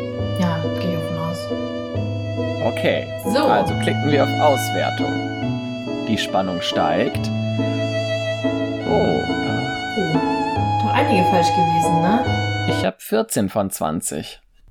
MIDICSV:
0, 0, Header, 1, 3, 480
1, 0, Start_track
1, 0, Key_signature, 3, "major"
1, 0, Tempo, 884956
1, 106, Time_signature, 4, 2, 24, 8
1, 1064, Tempo, 867052
1, 2984, Tempo, 854701
1, 7144, End_track
2, 0, Start_track
2, 0, Title_t, "Violin"
2, 0, Program_c, 0, 40
2, 0, Note_on_c, 0, 73, 48
2, 95, Note_off_c, 0, 73, 0
2, 99, Note_on_c, 0, 74, 55
2, 1064, Note_on_c, 0, 76, 51
2, 1072, Note_off_c, 0, 74, 0
2, 1776, Note_off_c, 0, 76, 0
2, 1779, Note_on_c, 0, 80, 54
2, 2019, Note_on_c, 0, 78, 64
2, 2028, Note_off_c, 0, 80, 0
2, 2980, Note_on_c, 0, 76, 45
2, 2988, Note_off_c, 0, 78, 0
2, 3462, Note_on_c, 0, 74, 57
2, 3471, Note_off_c, 0, 76, 0
2, 3904, Note_on_c, 0, 78, 45
2, 3912, Note_off_c, 0, 74, 0
2, 3935, Note_on_c, 0, 76, 73
2, 3944, Note_off_c, 0, 78, 0
2, 4895, Note_off_c, 0, 76, 0
2, 4898, Note_on_c, 0, 78, 65
2, 5630, Note_on_c, 0, 81, 74
2, 5638, Note_off_c, 0, 78, 0
2, 5864, Note_on_c, 0, 80, 79
2, 5872, Note_off_c, 0, 81, 0
2, 6820, Note_off_c, 0, 80, 0
2, 6822, Note_on_c, 0, 78, 64
2, 7144, Note_off_c, 0, 78, 0
2, 7144, End_track
3, 0, Start_track
3, 0, Title_t, "Grand piano"
3, 0, Program_c, 1, 0
3, 0, Control_c, 1, 64, 127
3, 0, Note_on_c, 1, 45, 38
3, 0, Note_on_c, 1, 59, 30
3, 0, Note_on_c, 1, 66, 32
3, 0, Note_on_c, 1, 71, 32
3, 81, Note_off_c, 1, 59, 0
3, 83, Note_off_c, 1, 66, 0
3, 84, Note_off_c, 1, 71, 0
3, 100, Note_on_c, 1, 44, 36
3, 114, Control_c, 1, 64, 0
3, 120, Note_off_c, 1, 45, 0
3, 193, Control_c, 1, 64, 127
3, 339, Note_off_c, 1, 44, 0
3, 343, Note_on_c, 1, 59, 29
3, 345, Note_on_c, 1, 71, 28
3, 347, Note_on_c, 1, 64, 28
3, 803, Note_off_c, 1, 59, 0
3, 804, Note_off_c, 1, 71, 0
3, 805, Note_off_c, 1, 64, 0
3, 811, Note_on_c, 1, 59, 32
3, 816, Note_on_c, 1, 71, 32
3, 817, Note_on_c, 1, 64, 29
3, 1035, Note_off_c, 1, 59, 0
3, 1037, Note_off_c, 1, 64, 0
3, 1037, Note_off_c, 1, 71, 0
3, 1053, Note_on_c, 1, 44, 34
3, 1287, Note_on_c, 1, 59, 30
3, 1290, Note_off_c, 1, 44, 0
3, 1291, Note_on_c, 1, 64, 32
3, 1296, Note_on_c, 1, 71, 31
3, 1752, Note_off_c, 1, 59, 0
3, 1754, Note_off_c, 1, 64, 0
3, 1756, Note_off_c, 1, 71, 0
3, 1775, Note_on_c, 1, 59, 33
3, 1778, Note_on_c, 1, 64, 32
3, 1781, Note_on_c, 1, 71, 35
3, 1996, Note_off_c, 1, 59, 0
3, 1998, Note_off_c, 1, 64, 0
3, 1999, Note_off_c, 1, 71, 0
3, 2011, Note_on_c, 1, 45, 40
3, 2033, Control_c, 1, 64, 0
3, 2114, Control_c, 1, 64, 127
3, 2251, Note_off_c, 1, 45, 0
3, 2257, Note_on_c, 1, 61, 28
3, 2258, Note_on_c, 1, 69, 34
3, 2259, Note_on_c, 1, 64, 29
3, 2719, Note_off_c, 1, 61, 0
3, 2720, Note_off_c, 1, 69, 0
3, 2721, Note_off_c, 1, 64, 0
3, 2739, Note_on_c, 1, 61, 33
3, 2743, Note_on_c, 1, 64, 33
3, 2746, Note_on_c, 1, 69, 37
3, 2960, Note_off_c, 1, 61, 0
3, 2962, Note_off_c, 1, 64, 0
3, 2963, Note_off_c, 1, 69, 0
3, 2976, Note_on_c, 1, 47, 47
3, 2995, Control_c, 1, 64, 0
3, 3082, Control_c, 1, 64, 127
3, 3215, Note_off_c, 1, 47, 0
3, 3229, Note_on_c, 1, 62, 31
3, 3232, Note_on_c, 1, 64, 31
3, 3232, Note_on_c, 1, 68, 36
3, 3683, Note_off_c, 1, 62, 0
3, 3685, Note_off_c, 1, 64, 0
3, 3685, Note_off_c, 1, 68, 0
3, 3705, Note_on_c, 1, 62, 34
3, 3708, Note_on_c, 1, 64, 36
3, 3712, Note_on_c, 1, 68, 39
3, 3922, Note_off_c, 1, 62, 0
3, 3924, Note_off_c, 1, 64, 0
3, 3926, Note_off_c, 1, 68, 0
3, 3944, Note_on_c, 1, 45, 40
3, 3954, Control_c, 1, 64, 0
3, 4040, Control_c, 1, 64, 127
3, 4178, Note_off_c, 1, 45, 0
3, 4188, Note_on_c, 1, 64, 31
3, 4193, Note_on_c, 1, 61, 29
3, 4196, Note_on_c, 1, 69, 36
3, 4647, Note_off_c, 1, 64, 0
3, 4649, Note_off_c, 1, 61, 0
3, 4650, Note_off_c, 1, 69, 0
3, 4674, Note_on_c, 1, 61, 40
3, 4675, Note_on_c, 1, 64, 37
3, 4677, Note_on_c, 1, 69, 43
3, 4890, Note_off_c, 1, 61, 0
3, 4891, Note_off_c, 1, 64, 0
3, 4892, Note_off_c, 1, 69, 0
3, 4909, Note_on_c, 1, 40, 41
3, 5145, Note_off_c, 1, 40, 0
3, 5147, Note_on_c, 1, 61, 32
3, 5151, Note_on_c, 1, 64, 35
3, 5152, Note_on_c, 1, 69, 39
3, 5610, Note_off_c, 1, 61, 0
3, 5611, Note_off_c, 1, 64, 0
3, 5612, Note_off_c, 1, 69, 0
3, 5628, Note_on_c, 1, 61, 42
3, 5630, Note_on_c, 1, 64, 43
3, 5633, Note_on_c, 1, 69, 45
3, 5846, Note_off_c, 1, 61, 0
3, 5847, Note_off_c, 1, 64, 0
3, 5848, Note_off_c, 1, 69, 0
3, 5864, Note_on_c, 1, 44, 47
3, 5882, Control_c, 1, 64, 0
3, 5981, Control_c, 1, 64, 127
3, 6098, Note_off_c, 1, 44, 0
3, 6102, Note_on_c, 1, 64, 37
3, 6103, Note_on_c, 1, 62, 36
3, 6107, Note_on_c, 1, 71, 44
3, 6560, Note_off_c, 1, 62, 0
3, 6560, Note_off_c, 1, 64, 0
3, 6562, Note_off_c, 1, 71, 0
3, 6578, Note_on_c, 1, 62, 42
3, 6578, Note_on_c, 1, 64, 45
3, 6584, Note_on_c, 1, 71, 44
3, 6798, Note_off_c, 1, 62, 0
3, 6798, Note_off_c, 1, 64, 0
3, 6801, Note_off_c, 1, 71, 0
3, 6818, Note_on_c, 1, 44, 50
3, 7053, Note_off_c, 1, 44, 0
3, 7057, Note_on_c, 1, 62, 40
3, 7060, Note_on_c, 1, 64, 40
3, 7062, Note_on_c, 1, 71, 43
3, 7144, Note_off_c, 1, 62, 0
3, 7144, Note_off_c, 1, 64, 0
3, 7144, Note_off_c, 1, 71, 0
3, 7144, End_track
0, 0, End_of_file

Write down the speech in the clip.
Ja, gehe ich auch von aus. Okay. So. Also klicken wir auf Auswertung. Die Spannung steigt. Oh, da. Oh. Doch einige falsch gewesen, ne? Ich habe 14 von 20.